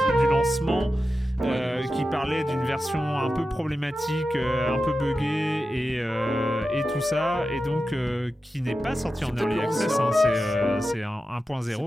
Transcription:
0.00 0.11 C5 medium
0.00 0.12 C5 loud
0.08 0.77 C2 medium
0.08 0.68 A#4 medium
0.08 0.69 A#4 medium
0.67 0.79 A3 medium
0.67 0.79 C#4 medium
0.67 0.80 D#4 medium
0.67 0.80 F#4 medium
0.67 0.80 G#4 medium
0.80 1.35 B1 medium
1.38 1.51 F2 medium
1.38 1.52 A#3 medium
1.38 1.52 C4 medium
1.38 1.52 D4 medium
1.38 1.52 F4 medium
1.38 1.52 A4 medium
1.51 1.86 A#1 medium
1.77 2.27 G4 medium
1.77 2.30 G4 medium
1.88 2.23 F2 medium
1.88 2.10 C4 soft
1.88 2.10 D4 soft
1.88 2.11 F4 soft
1.88 2.11 A4 soft
2.24 2.94 F2 medium
2.24 2.83 A4 medium
2.28 2.86 A4 medium
2.48 2.60 C4 soft
2.48 2.61 D4 soft
2.48 2.61 F4 soft
2.48 2.61 A4 soft
2.84 2.99 G4 medium
2.84 3.03 G4 medium
2.96 3.67 G#2 medium
2.96 3.57 F#4 medium
3.01 3.59 F#4 medium
3.20 3.33 C4 soft
3.20 3.33 D#4 soft
3.20 3.33 F#4 soft
3.20 3.34 A#4 medium
3.69 4.39 D#2 medium
3.91 4.44 A#4 medium
3.96 4.48 A#4 medium
4.42 5.12 C#2 medium
4.42 5.02 C5 medium
4.46 5.07 C5 medium
4.65 4.78 A#3 soft
4.65 4.79 D#4 soft
4.65 4.79 F4 soft
4.65 4.79 G#4 medium
5.00 5.15 A#4 medium
5.05 5.20 A#4 medium
5.14 5.71 G#2 medium
5.14 5.75 G#4 soft
5.19 5.77 G#4 medium
5.76 5.88 A2 medium
5.89 6.45 D2 medium
6.09 6.62 C5 medium
6.14 6.66 C5 medium
6.25 6.46 C4 soft
6.25 6.46 D4 soft
6.25 6.46 F4 soft
6.25 6.47 G#4 soft
6.47 muted upright bass stroke soft
6.61 7.31 G1 medium
6.61 7.20 D5 medium
6.61 7.23 D5 medium
6.84 6.97 B3 soft
6.84 6.97 D4 soft
6.84 6.97 F4 soft
6.84 6.97 G#4 medium
7.20 7.35 C5 medium
7.20 7.41 C5 medium
7.34 7.68 C2 medium
7.34 7.94 A#4 medium
7.39 7.96 A#4 medium
7.71 8.05 B1 medium
8.07 8.76 G1 medium
8.66 9.14 A3 medium
8.66 9.14 C#4 soft
8.66 9.14 D#4 medium
8.66 9.14 G#4 medium
8.80 9.35 F1 medium
9.39 9.52 A3 soft
9.39 9.52 C#4 soft
9.39 9.52 D#4 soft
9.39 9.55 G#4 medium
9.39 9.52 G#4 medium
9.39 9.57 G#4 medium
9.39 muted upright bass stroke soft
9.52 10.22 A1 medium
9.52 9.75 A4 medium
9.56 9.80 A4 medium
9.73 10.23 A3 medium
9.73 10.23 C#4 medium
9.73 10.24 D#4 medium
9.73 10.24 G#4 medium
9.73 9.91 B4 medium
9.78 9.92 B4 medium
9.89 10.11 C#5 medium
9.89 10.13 C#5 medium
10.11 10.28 D#5 medium
10.11 10.31 D#5 loud
10.25 10.95 A#1 medium
10.25 10.83 D5 medium
10.29 10.87 D5 medium
10.61 10.83 A3 medium
10.61 10.83 C4 medium
10.61 10.83 D4 medium
10.61 10.83 F4 medium
10.83 10.96 A#4 medium
10.88 10.96 A#4 medium

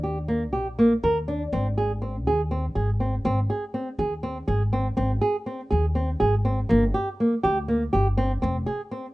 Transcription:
0.00 0.54 D#2 medium
0.00 0.17 G4 medium
0.28 0.42 A#3 medium
0.53 0.97 A#1 medium
0.53 0.67 G4 medium
0.79 0.92 A#3 medium
1.03 1.46 D#2 medium
1.03 1.17 A#4 medium
1.28 1.42 D4 medium
1.53 2.27 G#1 medium
1.53 1.66 C4 medium
1.78 1.91 G#4 medium
2.02 2.15 C4 medium
2.27 2.69 D#2 medium
2.27 2.41 G#4 medium
2.51 2.65 C4 medium
2.75 3.18 G#1 medium
2.75 2.89 G#4 medium
3.00 3.14 C4 medium
3.25 3.46 G#1 medium
3.25 3.39 C4 medium
3.50 3.63 G#4 medium
3.74 3.88 C4 medium
3.99 4.41 D#2 medium
3.99 4.13 G#4 medium
4.23 4.37 C4 medium
4.48 4.91 G#1 medium
4.48 4.61 G#4 medium
4.73 4.87 C4 medium
4.97 5.19 G#1 medium
4.97 5.11 C4 medium
5.21 5.35 G#4 medium
5.46 5.60 C4 medium
5.71 6.14 D#2 medium
5.71 5.85 G#4 medium
5.95 6.09 C4 medium
6.20 6.64 G#1 medium
6.20 6.34 G#4 medium
6.45 6.59 C4 medium
6.69 6.92 G1 medium
6.69 6.83 A#3 medium
6.94 7.08 G4 medium
7.20 7.34 A#3 medium
7.43 7.87 D2 medium
7.43 7.57 G4 medium
7.68 7.82 A#3 medium
7.93 8.37 G1 medium
7.93 8.07 G4 medium
8.17 8.31 C4 medium
8.42 8.64 F1 medium
8.42 8.56 C4 medium
8.66 8.80 G#4 medium
8.91 9.05 C4 medium

